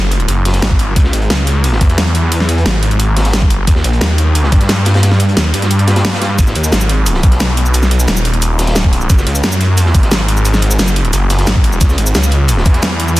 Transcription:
Already playing: F#1
0.11 closed hi-hat
0.20 closed hi-hat
0.28 F#1, closed hi-hat
0.45 snare, closed hi-hat, open hi-hat
0.53 snare, closed hi-hat
0.62 G#1, snare, closed hi-hat
0.71 kick
0.79 closed hi-hat
0.96 C#2, kick, closed hi-hat
1.04 snare
1.13 G#1, closed hi-hat
1.22 closed hi-hat
1.30 C#2, snare, closed hi-hat
1.47 closed hi-hat
1.64 closed hi-hat
1.73 snare
1.81 E2, kick, closed hi-hat
1.89 snare, closed hi-hat
1.98 snare, closed hi-hat
2.07 closed hi-hat
2.15 closed hi-hat
2.32 closed hi-hat
2.40 snare
2.49 closed hi-hat
2.58 closed hi-hat
2.65 G#1, snare, closed hi-hat
2.83 closed hi-hat
2.91 closed hi-hat
2.99 closed hi-hat
3.17 snare, closed hi-hat, open hi-hat
3.25 snare, closed hi-hat
3.33 G1, snare, closed hi-hat
3.42 kick
3.50 closed hi-hat
3.67 D#2, kick, closed hi-hat
3.76 snare
3.84 A#1, closed hi-hat
3.93 closed hi-hat
4.01 D#2, snare, closed hi-hat
4.18 closed hi-hat
4.35 closed hi-hat
4.43 snare
4.52 G2, kick, closed hi-hat
4.60 snare, closed hi-hat
4.69 snare, closed hi-hat
4.77 closed hi-hat
4.85 snare, closed hi-hat
4.94 snare, closed hi-hat
5.03 snare, closed hi-hat
5.11 snare
5.19 closed hi-hat
5.29 closed hi-hat
5.37 D#2, snare, closed hi-hat
5.54 G2, closed hi-hat
5.62 snare, closed hi-hat
5.70 closed hi-hat
5.79 closed hi-hat
5.87 snare, closed hi-hat
5.96 snare, closed hi-hat
6.04 snare, closed hi-hat
6.09 snare, closed hi-hat
6.13 snare, closed hi-hat
6.22 snare, closed hi-hat
6.39 G#1, kick, closed hi-hat, shaker
6.47 snare, shaker
6.55 D#2, closed hi-hat
6.63 closed hi-hat, shaker
6.72 G#1, snare, closed hi-hat, shaker
6.81 shaker
6.89 closed hi-hat
7.06 closed hi-hat, shaker
7.14 snare
7.23 B1, kick, closed hi-hat, shaker
7.32 snare, closed hi-hat
7.40 snare, closed hi-hat, shaker
7.48 closed hi-hat
7.57 closed hi-hat
7.66 shaker
7.74 closed hi-hat, shaker
7.83 snare, shaker
7.91 closed hi-hat
7.99 closed hi-hat, shaker
8.08 D#1, snare, closed hi-hat, shaker
8.17 shaker
8.25 closed hi-hat
8.34 closed hi-hat
8.42 closed hi-hat, shaker
8.59 snare, closed hi-hat, open hi-hat, shaker
8.67 snare, closed hi-hat
8.75 snare, closed hi-hat, shaker
8.84 kick
8.93 closed hi-hat
9.01 shaker
9.10 F#1, kick, closed hi-hat, shaker
9.18 snare, shaker
9.27 C#2, closed hi-hat
9.35 closed hi-hat, shaker
9.44 F#2, snare, closed hi-hat, shaker
9.52 shaker
9.61 closed hi-hat
9.77 closed hi-hat, shaker
9.86 snare
9.95 G#1, kick, closed hi-hat, shaker
10.03 snare, closed hi-hat
10.11 snare, closed hi-hat, shaker
10.20 closed hi-hat
10.28 closed hi-hat
10.37 shaker
10.45 closed hi-hat, shaker
10.54 snare, shaker
10.62 closed hi-hat
10.71 closed hi-hat, shaker
10.79 F#1, snare, closed hi-hat, shaker
10.88 shaker
10.96 closed hi-hat
11.05 closed hi-hat
11.13 F#1, closed hi-hat, shaker
11.30 snare, closed hi-hat, open hi-hat, shaker
11.38 snare, closed hi-hat
11.47 G#1, snare, closed hi-hat, shaker
11.56 kick
11.64 closed hi-hat
11.72 shaker
11.80 C#2, kick, closed hi-hat, shaker
11.89 snare, shaker
11.98 G#1, closed hi-hat
12.06 closed hi-hat, shaker
12.15 C#2, snare, closed hi-hat, shaker
12.23 shaker
12.31 closed hi-hat
12.48 closed hi-hat, shaker
12.57 snare
12.66 E2, kick, closed hi-hat, shaker
12.74 snare, closed hi-hat
12.82 snare, closed hi-hat, shaker
12.91 closed hi-hat
13.00 closed hi-hat
13.08 shaker

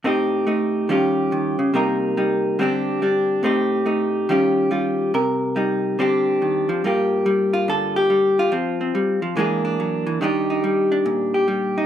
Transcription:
0.04 A2 A3 C4 D#4 G4
0.47 A3 D#4
0.89 D#3 G3 C#4 F4 G4
1.32 D#3
1.59 C#3
1.74 C3 G3 A#3 D#4 A#4
2.17 G3 D#4
2.59 D3 G3 C4 D4 G4
3.02 G3 D4
3.43 A2 A3 C4 D#4 G4
3.86 A3 D#4
4.29 D#3 G3 C#4 F4 G4
4.71 G3 F4
5.14 C3 A#4
5.56 G3 D#4
5.99 D3 G3 C4 D4 G4
6.42 D#3
6.69 F3
6.84 G2 G3 A#3 F4 G4
7.26 G3
7.53 F4
7.68 D3 A4
7.96 G4
8.10 G3
8.39 F4
8.52 F3 C4
8.81 C4
8.95 G3
9.22 F3
9.37 E3 G#3 A#3 D4 G#4
9.65 D4
9.80 F#3
10.07 E3
10.21 D#3 G3 D4 D#4 G4
10.50 D#4
10.64 G3
10.92 D4
11.06 A#2
11.34 G4
11.48 G3
11.78 D#4

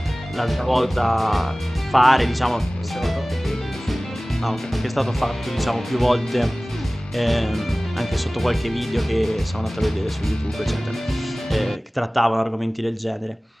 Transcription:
0.05 G1 G2 D3 A#4, kick, closed hi-hat
0.23 F5
0.33 G2 D3, snare, closed hi-hat
0.37 D5
0.48 D2 G2 E3, kick, snare, closed hi-hat
0.75 G2 E3, snare, closed hi-hat
0.90 F2 G2 F3, kick, closed hi-hat
1.18 G2 F3, snare, closed hi-hat
1.22 A#4
1.32 E2 G2 E3, kick, snare, closed hi-hat
1.59 E2 G2 E3, snare, closed hi-hat
1.75 G1 G2 D3 G4, kick, closed hi-hat
1.91 F4
2.02 G2 D3 D4, snare, closed hi-hat
2.17 D2 G2 E3 G4, kick, snare, closed hi-hat
2.45 G2 E3, snare, closed hi-hat
2.60 F2 G2 F3, kick, closed hi-hat
2.87 G2 F3 G5, snare, closed hi-hat
3.02 E2 G2 E3 E5, kick, snare, closed hi-hat
3.18 D5
3.29 E2 G2 E3 B4, snare, closed hi-hat
3.44 C2 C3 G3 A4, kick, snare, closed hi-hat
3.61 G4
3.72 C3 G3 E4, snare, closed hi-hat
3.87 G2 C3 A3 D4, kick, snare, closed hi-hat
4.04 C4
4.15 C3 A3, snare, closed hi-hat
4.19 E4
4.30 A#2 C3 A#3, kick, closed hi-hat
4.57 C3 A#3, snare, closed hi-hat
4.72 A2 C3 A3, kick, snare, closed hi-hat
4.99 A2 C3 A3, snare, closed hi-hat
5.14 C2 C3 G3 A#4 D5, kick, closed hi-hat
5.31 A#4 D5
5.42 C3 G3 G4 C5, snare, closed hi-hat
5.56 G2 C3 A3 G4, kick, snare, closed hi-hat
5.61 C5
5.74 D4 A#4
5.84 C3 A3 D4 A#4, snare, closed hi-hat
5.99 A#2 C3 A#3 G4, kick, snare, closed hi-hat
6.26 C3 A#3, snare, closed hi-hat
6.41 A2 C3 A3, kick, snare, closed hi-hat
6.69 A1 C3 A3, snare, closed hi-hat
6.84 G1 G2 D3, kick, snare, closed hi-hat
7.12 G2 D3, snare, closed hi-hat
7.16 D5
7.26 D2 G2 E3 G4, kick, snare, closed hi-hat
7.43 F4
7.54 G2 E3, snare, closed hi-hat
7.58 D5
7.69 F2 G2 F3 G4, kick, snare, closed hi-hat
7.86 F4
7.96 G2 F3 D5, snare, closed hi-hat
8.11 E2 G2 E3 G4, kick, snare, closed hi-hat
8.28 F4
8.38 E2 G2 E3 G4, snare, closed hi-hat
8.54 G1 G2 D3, kick, closed hi-hat
8.81 G2 D3, snare, closed hi-hat
8.96 D2 G2 E3, kick, snare, closed hi-hat
9.23 G2 E3, snare, closed hi-hat
9.37 F2 G2 F3, kick, snare, closed hi-hat
9.66 G2 F3, snare, closed hi-hat
9.80 E2 G2 E3, kick, snare, closed hi-hat
10.08 C#2 G2 E3, snare, closed hi-hat
10.23 D2 D3 A3, kick, snare, closed hi-hat
10.50 D3 A3, snare, closed hi-hat
10.54 D5
10.65 A2 D3 B3 F4, kick, snare, closed hi-hat
10.82 F4
10.92 D3 B3, snare, closed hi-hat
10.97 D5
11.07 C3 D3 C4 F4, kick, snare, closed hi-hat
11.24 F4
11.35 D3 C4 D5, snare, closed hi-hat
11.50 B2 D3 B3 F4, kick, snare, closed hi-hat
11.67 F4

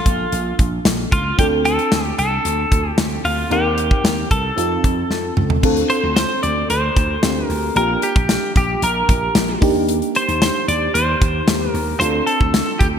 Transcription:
Already playing: A#3 D4 F4 A4
0.06 A#1, kick, closed hi-hat
0.32 A#1, closed hi-hat
0.59 A#1, kick, closed hi-hat
0.85 A#1, snare, closed hi-hat
1.12 C#2 F4, kick, closed hi-hat
1.38 D2 C4 D4 F4 G4 A4, kick, closed hi-hat
1.65 A4, closed hi-hat
1.79 closed hi-hat
1.92 D2, snare, closed hi-hat
2.19 C2 A4, closed hi-hat
2.45 D2, closed hi-hat
2.72 D2, kick, closed hi-hat
2.90 G4
2.98 D2, snare, closed hi-hat
3.25 D2 F4, open hi-hat
3.50 D#2 C4 D#4 G4 A#4, closed hi-hat
3.78 closed hi-hat
3.91 kick
4.04 D#2, snare, closed hi-hat
4.31 C2 A4, kick, closed hi-hat
4.56 F2 C4 D#4 F4 A4, closed hi-hat
4.84 F2, kick, closed hi-hat
5.10 F2, snare
5.37 C#2, mid tom
5.50 floor tom
5.63 D2 C4 D4 F4 A4, kick, crash
5.77 closed hi-hat
5.90 C5, closed hi-hat
6.03 D2
6.16 C5, snare, closed hi-hat
6.43 D2 D5, closed hi-hat
6.70 D2 C5, closed hi-hat
6.97 D2, kick, closed hi-hat
7.23 D2 C4 D4 F4 G4, snare, closed hi-hat
7.46 D2 A#4, open hi-hat
7.75 A#1 A#3 D4 F4 G4 A#4, closed hi-hat
8.02 G4, closed hi-hat
8.16 A#1, kick, closed hi-hat
8.29 snare, closed hi-hat
8.56 A#1 G4, kick, closed hi-hat
8.82 A#1 A#4, closed hi-hat
9.09 A#1, kick, closed hi-hat
9.35 A#1, snare, closed hi-hat
9.61 D#2 A#3 D4 D#4 G4, kick, open hi-hat
9.89 closed hi-hat
10.02 closed hi-hat
10.15 C5, closed hi-hat
10.28 D#2, closed hi-hat
10.42 C5, snare, closed hi-hat
10.68 D#2 D5, closed hi-hat
10.94 D#2 C5, closed hi-hat
11.22 D#2, kick, closed hi-hat
11.48 D#2, snare, closed hi-hat
11.70 D#2 A#4
11.75 open hi-hat
12.00 D2 C4 D4 F4 A4 C5, closed hi-hat
12.27 A4, closed hi-hat
12.41 D2, kick
12.54 snare, closed hi-hat
12.79 D2 G4, kick, closed hi-hat

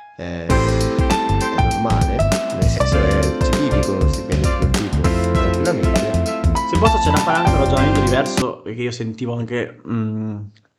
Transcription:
Already playing: G#5
0.49 A1 A3 C4 E4 G4 A4 C5, kick, closed hi-hat, crash
0.69 closed hi-hat
0.80 closed hi-hat, tambourine
0.98 G4 A4 C5, kick, closed hi-hat
1.10 A5, muted fingered electric bass stroke, snare, clap, closed hi-hat, tambourine
1.29 G1, closed hi-hat
1.40 G4 A4 C5, closed hi-hat, tambourine
1.58 A1 G5, kick, closed hi-hat
1.71 closed hi-hat, tambourine
1.90 A1, snare, closed hi-hat
2.01 kick, closed hi-hat, tambourine
2.19 G1 E5, closed hi-hat
2.32 snare, clap, closed hi-hat, tambourine
2.50 closed hi-hat
2.62 A1, kick, open hi-hat, tambourine
2.80 C2 D5, closed hi-hat
2.92 D2 A3 C4 D4 F4 C5 D5, kick, closed hi-hat
3.11 closed hi-hat
3.23 closed hi-hat, tambourine
3.41 C5, kick, closed hi-hat
3.53 muted fingered electric bass stroke, snare, clap, closed hi-hat, tambourine
3.71 C2 F4 C5 D5, closed hi-hat
3.83 closed hi-hat, tambourine
4.01 D2, kick, closed hi-hat
4.13 closed hi-hat, tambourine
4.32 D2, snare, closed hi-hat
4.43 F4 C5 D5, kick, closed hi-hat, tambourine
4.62 C2, kick, closed hi-hat
4.74 muted fingered electric bass stroke, snare, clap, closed hi-hat, tambourine
4.93 D2, closed hi-hat
5.04 F2 A3 C4 E4 F4 A4 C5 E5, kick, open hi-hat, tambourine
5.24 closed hi-hat
5.34 F4 A4 E5, kick, closed hi-hat
5.54 closed hi-hat
5.65 closed hi-hat, tambourine
5.83 F4 A4 E5, kick, closed hi-hat
5.94 E5, muted fingered electric bass stroke, snare, clap, closed hi-hat, tambourine
6.14 F2, closed hi-hat
6.25 F4 A4 E5, closed hi-hat, tambourine
6.44 E2, kick, closed hi-hat
6.55 B5, closed hi-hat, tambourine
6.75 F2, snare, closed hi-hat
6.85 A5, kick, closed hi-hat, tambourine
7.05 F2, closed hi-hat
7.10 B5
7.17 A5, snare, clap, closed hi-hat, tambourine
7.29 G5
7.35 A5, closed hi-hat
7.45 G1 G3 C4 D4 F4 C5 G5, kick, open hi-hat, tambourine
7.66 F1, closed hi-hat
7.76 G1 F4 G4 C5, closed hi-hat
7.95 snare, closed hi-hat
8.07 closed hi-hat, tambourine
8.26 closed hi-hat
8.37 muted fingered electric bass stroke, snare, clap, closed hi-hat, tambourine

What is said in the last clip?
ehm, è normale, nel senso è- ci vivi con uno stipendio di quel tipo tranquillamente. Se posso c'è da fare anche un ragionamento diverso perché io sentivo anche mh,